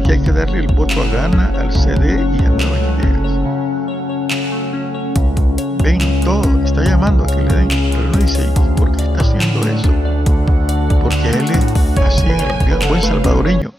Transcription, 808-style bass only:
\new Staff \with { instrumentName = "808-style bass" } { \clef bass \time 4/4 \key fis \minor \tempo 4 = 141 fis,,8 fis,,4 fis,,4. fis,,4 | fis,,8 fis,,4 cis,4. fis,,4 | r1 | cis,8 cis,8 r8 cis,4. cis,4 |
cis,8 cis,4 cis,4. cis,4 | d,8 d,4 a,4. d,4 | d,8 d,4 d,4 r8 a,8 d,8 | fis,,8 fis,,8 r8 fis,,4. fis,,4 | }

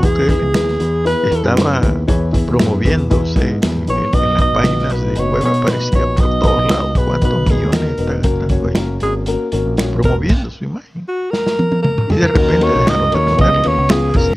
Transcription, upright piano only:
<<
  \new Staff \with { instrumentName = "Upright piano" } { \time 4/4 \key b \major \tempo 4 = 117 <b e' gis' b'>8 <b e' gis' b'>8 <b e' gis' b'>8 <b e' gis' b'>8 <b e' gis' b'>8 <b e' gis' b'>8 <b e' gis' b'>8 <b e' gis' b'>8 | <b e' gis' cis''>8 <b e' gis' b'>8 <b e' gis' b'>8 <b e' gis' b'>8 <b e' gis' b'>8 <b e' gis' b'>8 <b e' gis' b'>8 <b e' gis' b'>8 | <b dis' fis' b'>8 <b dis' fis' b'>8 <b dis' fis' b'>8 <b dis' fis' b'>8 <b dis' fis' b'>8 <b dis' fis' b'>8 <b dis' fis' b'>8 <b dis' fis' b'>8 | <b dis' fis' b'>8 <b dis' fis' b'>8 <b dis' fis' b'>8 <b dis' fis' gis'>8 <b dis' fis' b'>8 <b dis' fis' b'>8 <b dis' fis' b'>8 <b dis' fis' b'>8 |
<ais cis' fis' ais'>8 <ais cis' fis' cis''>8 <ais cis' fis' ais'>8 <ais cis' fis' ais'>8 <ais cis' fis' ais'>8 <ais cis' fis' ais'>8 <ais cis' fis' cis''>8 <ais cis' fis'>8 | r1 | <ais cis' dis' fis' ais'>8 <ais cis' dis' fis' ais'>8 <ais cis' dis' fis' ais'>8 <ais cis' dis' fis' ais'>8 <b cis' eis' gis' b'>8 <b cis' eis' gis' b'>8 <b cis' eis' gis' b'>8 <b cis' eis' gis' ais'>8 | }
  \new Staff \with { instrumentName = "Upright piano" } { \clef bass \time 4/4 \key b \major e4. r2 r8 | e4. r2 r8 | b,4. r2 r8 | b,4. r2 r8 |
r1 | r1 | dis4. r8 cis4. r8 | }
>>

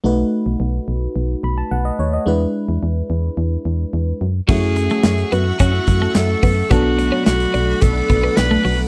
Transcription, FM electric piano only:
\new Staff \with { instrumentName = "FM electric piano" } { \time 4/4 \key b \dorian \tempo 4 = 108 << { r2 r8 b''16 a''16 fis''16 dis''16 cis''16 dis''16~ | dis''16 r2. r8. | r1 | r1 | } \\ { <a dis' fis' b'>1 | <gis d' e' b'>2.~ <gis d' e' b'>8 r8 | <fis a cis' e'>1 | <fis b d' a'>1 | } >> }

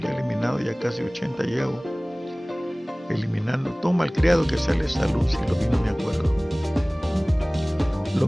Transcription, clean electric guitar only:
\new Staff \with { instrumentName = "Clean electric guitar" } { \time 4/4 \key c \dorian \tempo 4 = 116 <d' a' bes' c''>16 r8 <d' a' bes' c''>16 r8 <d' a' bes' c''>8 r4 <d' a' bes' d''>8 <d' f' c''>8~ | <d' f' c''>16 r8 <d' f' c''>16 r8 <d' f' c''>8 r4 <d' f' c''>8 r8 | <ees' g' bes' c''>8 r16 <ees' g' bes' d''>16 r4 r16 <ees' g' bes' c''>16 r8 <ees' g' bes' c''>16 r16 <ees' f' g' d''>8~ | <ees' f' g' d''>8 r16 <ees' f' g' d''>16 r4 r16 <ees' f' g' d''>16 r8 <ees' f' g' d''>16 r16 <ees' f' g' d''>16 r16 | }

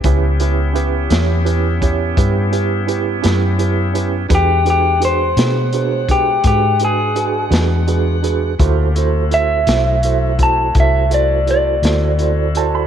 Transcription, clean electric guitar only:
\new Staff \with { instrumentName = "Clean electric guitar" } { \time 12/8 \key a \mixolydian \tempo 4. = 56 g'8 r1 r4. | g'8 g'8 c''4. g'8 g'8 gis'2~ gis'8 | r4 e''4. a''8 e''8 d''8 d''2 | }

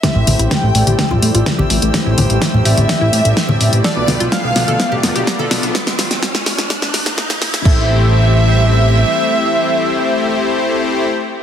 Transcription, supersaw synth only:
\new Staff \with { instrumentName = "Supersaw synth" } { \time 4/4 \key a \minor \tempo 4 = 126 <a c' e' g' c''>4. <a c' e' g' d''>2~ <a c' e' g' d''>8 | <a c' e' g' c''>4. <a c' e' g' d''>2~ <a c' e' g' d''>8 | <a b d' f' b'>4. <a b d' f' d''>2~ <a b d' f' d''>8 | r1 |
<a c' e' g' c''>1~ | <a c' e' g' c''>1 | }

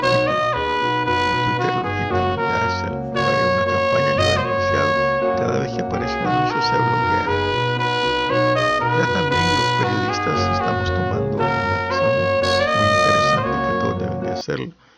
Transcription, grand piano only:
\new Staff \with { instrumentName = "Grand piano" } { \time 4/4 \key b \major \tempo 4 = 116 <b dis' fis'>8 <b fis'>8 <b dis' gis'>8 <b dis' fis'>8 <b dis' fis'>8 <b dis' fis'>8 <b dis' fis'>8 <b dis' fis'>8 | <ais cis' fis'>8 <ais cis' fis'>8 <ais cis' fis'>8 <ais cis' fis'>8 <ais cis' fis'>8 <ais cis' fis'>8 <ais cis' fis'>8 <ais cis' fis'>8 | <ais cis' fis'>8 <ais cis' fis'>8 <ais cis' fis'>8 <ais cis' fis'>8 <ais cis' fis'>8 <ais cis' fis'>8 <ais cis' fis'>8 <ais cis' fis'>8 | <b dis' fis'>8 <b dis' fis'>8 <b dis' fis'>8 <b dis' fis'>8 <b dis' gis'>8 <b fis'>8 <b dis' fis'>8 <b dis' fis'>8 |
<b dis' fis'>8 <b dis' gis'>8 <b dis' fis'>8 <b dis' fis'>8 <b dis' fis'>8 <b dis' fis'>8 <b dis' fis'>8 <b dis' fis'>8 | <ais cis' fis'>8 <ais cis' fis'>8 <ais cis' fis'>8 <ais cis' gis'>8 <ais cis' fis'>8 <ais cis' fis'>8 <ais cis' fis'>8 <ais cis' fis'>8 | <ais cis' fis'>8 <ais cis' fis'>8 <ais cis' fis'>8 <ais cis' fis'>8 <ais cis' fis'>8 <ais cis' fis'>8 <ais cis' fis'>8 <ais cis' fis'>8 | }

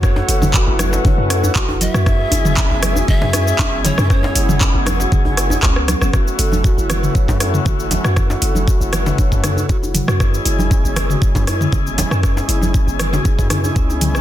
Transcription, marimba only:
\new Staff \with { instrumentName = "Marimba" } { \time 4/4 \key fis \minor \tempo 4 = 118 r8 a'16 r16 fis'16 e'16 r16 b'16 cis''16 r16 a'16 r16 fis'16 e'16 r8 | cis'16 r16 e'16 r8 b16 r16 fis'16 gis'16 r16 e'16 r16 cis'16 b16 r16 cis'16 | cis'16 r16 e'16 r16 cis'16 b16 r16 fis'16 gis'16 r16 e'16 r16 cis'16 b16 r16 cis'16 | fis'16 r16 a'16 r16 fis'16 e'16 r16 b'16 cis''16 r16 a'16 r16 fis'16 e'16 r16 fis'16 |
fis'16 r16 a'16 r16 fis'16 e'16 r16 b'16 cis''16 r16 a'16 r16 fis'16 e'16 r16 fis'16 | cis'16 r16 e'16 r16 cis'16 b16 r16 fis'16 gis'16 r16 e'16 r16 cis'16 b16 r16 cis'16 | cis'16 r16 e'16 r16 cis'16 b16 r16 fis'16 gis'16 r16 e'16 r16 cis'16 b16 r16 cis'16 | }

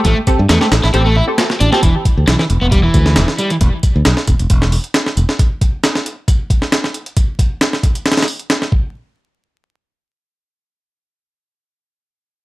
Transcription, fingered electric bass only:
\new Staff \with { instrumentName = "Fingered electric bass" } { \clef bass \time 4/4 \key a \dorian \tempo 4 = 135 a,,16 r8 g,16 e,16 r16 a,,16 a,,16 a,,8 r4 a,,16 r16 | e,,16 r8 d,16 b,,16 r16 e,,16 e,,8 r16 d,8 e,,16 r8. | e,,16 r8 d,16 b,,16 r16 e,,16 e,,16 e,,8 r4 e,,16 r16 | r1 |
r1 | r1 | r1 | }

